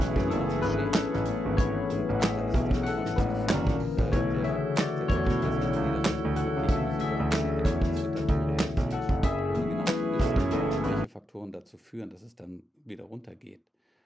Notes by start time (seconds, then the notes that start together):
Already playing: C#4 E4 G#4 B4 E5
0.00 B1 E3 F#3 A3 B3, snare, closed hi-hat
0.16 F#2, kick, snare
0.25 G#4
0.30 F#1 C#4 A4, closed hi-hat
0.49 snare
0.62 G#1 D4 B4, closed hi-hat
0.93 C#4 A4, snare, clap, closed hi-hat
0.97 A1
1.13 A1, snare
1.25 E3 A3 B3, closed hi-hat
1.45 G#1
1.57 E3 A3 B3 E4 C#5, kick, closed hi-hat
1.90 A1, closed hi-hat
2.09 A1
2.15 F#5
2.20 G#4 E5, snare, clap, closed hi-hat
2.54 B1, kick, closed hi-hat
2.71 kick, snare
2.83 F#5, closed hi-hat
2.87 A4
3.05 A1, snare
3.16 A1 E3 G#3 A3 B3 B4, kick, closed hi-hat
3.21 D4
3.48 F#1 D3 E3 F#3 A#3 C#4 D4 F#4 A#4, snare, clap, closed hi-hat
3.67 A#1, kick, snare
3.80 open hi-hat
3.98 A#1, kick
4.12 B1 C#3 D3 E3 A3 E4 F#4 A4 C#5, kick, closed hi-hat
4.16 E4
4.44 E5, closed hi-hat
4.48 G#4
4.76 D5, snare, clap, closed hi-hat
4.80 F#4
5.08 E2 D3 E3 A3 C#4 E4 C#5, kick, closed hi-hat
5.26 B2, kick, snare
5.42 B1, closed hi-hat
5.60 snare
5.73 C#2, closed hi-hat
6.04 D2, snare, clap, closed hi-hat
6.25 D2
6.36 A4 F#5, closed hi-hat
6.56 C#2
6.68 D3 E3 A3 C#4 A4 E5, kick, closed hi-hat
7.00 D2 E5, closed hi-hat
7.04 G#4
7.20 D2
7.31 snare, clap, closed hi-hat
7.65 E2 E4 C#5, kick, snare, closed hi-hat
7.82 kick, snare
7.97 closed hi-hat
8.15 D2, snare
8.29 D2, kick, closed hi-hat
8.58 B1, snare, clap, closed hi-hat
8.77 B1, kick, snare
8.90 A4 F#5, closed hi-hat
9.09 F1, kick
9.23 F#1 C#4 E4 G#4 E5, kick, closed hi-hat
9.55 E3 F#3 A3 B3, closed hi-hat
9.86 E4 B4, muted clean electric guitar stroke, snare, clap, closed hi-hat
10.19 B1 B3 E4 A4, kick, snare, closed hi-hat
10.36 F#2, kick, snare
10.51 F#1 E3 A3 B3 C#4 E4 G#4 A4, closed hi-hat
10.70 snare
10.84 G#1 D4 B4, closed hi-hat